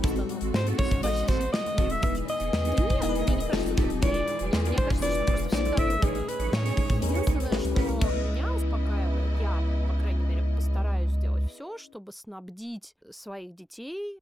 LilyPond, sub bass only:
\new Staff \with { instrumentName = "Sub bass" } { \clef bass \time 4/4 \key cis \minor \tempo 4 = 120 gis,,8 r16 gis,,16 gis,8 r16 gis,,16 a,,8 a,,8 r8 dis,,8 | e,,8 r16 e,,16 e,8 r16 e,,16 e,,8 dis,,8 f,,16 f,,16 d,,16 ees,,16 | e,,8 r16 e,,16 e,8 r16 e,,16 f,,8 f,,8 ais,,8 gis,,8 | a,,8 r16 a,,16 a,8 r16 a,16 e,8 cis,8 a,,16 cis,16 b,,16 bis,,16 |
cis,1~ | cis,1 | }